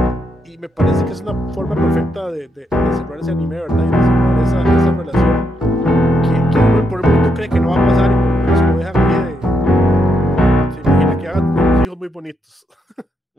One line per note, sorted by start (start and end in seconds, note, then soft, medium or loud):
0.79 1.00 F#1 medium
0.79 1.00 F#2 medium
0.79 0.99 D#3 medium
0.79 1.00 F#3 medium
0.79 1.00 B3 medium
0.79 1.00 F#4 medium
1.28 1.48 B1 medium
1.28 1.48 B2 soft
1.52 1.75 D2 soft
1.59 1.64 C#2 soft
1.64 1.70 D2 medium
1.71 1.77 D#2 medium
1.76 1.96 E2 medium
1.76 1.96 E3 medium
1.76 1.96 G3 medium
1.76 1.96 B3 medium
1.76 1.97 G4 medium
2.72 2.92 B1 medium
2.72 2.92 B2 medium
2.72 2.92 E3 medium
2.72 2.92 G3 medium
2.72 2.92 B3 medium
2.72 2.92 G4 medium
3.21 3.41 E2 medium
3.21 3.41 E3 soft
3.68 3.89 E2 medium
3.68 3.89 E3 medium
3.68 3.89 G3 soft
3.68 3.89 B3 soft
3.68 3.89 G4 medium
3.90 4.61 B1 medium
3.90 4.61 B2 medium
3.90 4.60 E3 medium
3.90 4.61 G3 medium
3.90 4.61 B3 medium
3.95 4.62 G4 medium
4.65 4.85 E2 medium
4.65 4.85 E3 medium
4.65 4.85 G3 medium
4.65 4.85 B3 medium
4.65 4.85 G4 medium
5.13 5.33 B1 medium
5.13 5.33 B2 medium
5.13 5.33 E3 medium
5.13 5.33 G3 medium
5.13 5.34 B3 medium
5.13 5.34 G4 medium
5.61 5.81 A1 medium
5.61 5.81 A2 medium
5.61 5.81 E3 soft
5.61 5.81 B3 soft
5.61 5.81 C4 soft
5.61 5.81 A4 medium
5.84 6.53 E1 medium
5.84 6.53 E2 medium
5.84 6.52 E3 medium
5.84 6.53 B3 medium
5.84 6.53 C4 medium
5.88 6.54 A4 medium
6.55 6.76 A1 medium
6.55 6.75 A2 medium
6.55 6.75 E3 medium
6.55 6.76 B3 medium
6.55 6.76 C4 medium
6.55 6.76 A4 medium
7.03 7.23 E1 medium
7.03 7.24 E1 loud
7.03 7.23 E2 medium
7.03 7.23 E3 medium
7.03 7.24 B3 medium
7.03 7.23 C4 medium
7.03 7.23 A4 medium
7.51 7.71 E2 medium
7.51 7.71 E3 medium
7.51 7.71 G3 soft
7.51 7.71 B3 soft
7.51 7.71 G4 medium
7.74 8.43 B1 loud
7.74 8.43 B1 medium
7.74 8.44 B2 medium
7.74 8.42 E3 medium
7.74 8.43 G3 medium
7.74 8.44 B3 medium
7.74 8.44 G4 medium
8.47 8.67 E2 medium
8.47 8.67 E3 medium
8.47 8.67 G3 medium
8.47 8.67 B3 medium
8.47 8.67 G4 medium
8.95 9.15 B1 medium
8.95 9.15 B2 medium
8.95 9.15 E3 medium
8.95 9.15 G3 medium
8.95 9.15 B3 medium
8.95 9.15 G4 medium
9.42 9.62 B1 medium
9.42 9.63 B1 medium
9.42 9.63 B2 medium
9.42 9.63 E3 soft
9.42 9.63 F#3 soft
9.42 9.63 B3 soft
9.42 9.63 F#4 medium
9.64 10.34 F#1 loud
9.64 10.35 F#1 medium
9.64 10.35 F#2 medium
9.64 10.33 E3 medium
9.64 10.34 F#3 medium
9.64 10.35 B3 medium
9.68 10.36 F#4 medium
10.37 10.58 B1 medium
10.37 10.58 B2 medium
10.37 10.58 D#3 medium
10.37 10.58 F#3 medium
10.37 10.58 B3 medium
10.37 10.58 F#4 medium
10.85 11.06 F#1 medium
10.85 11.06 F#2 medium
10.85 11.06 D#3 medium
10.85 11.06 F#3 medium
10.85 11.07 B3 medium
10.85 11.07 F#4 medium
11.33 11.54 E2 medium
11.33 11.55 E2 medium
11.33 11.54 E3 medium
11.33 11.55 G3 soft
11.33 11.54 B3 soft
11.33 11.55 G4 medium
11.56 11.85 B1 loud
11.56 11.85 B1 medium
11.56 11.85 B2 medium
11.56 11.85 E3 medium
11.56 11.85 G3 medium
11.56 11.85 B3 medium
11.60 11.85 G4 medium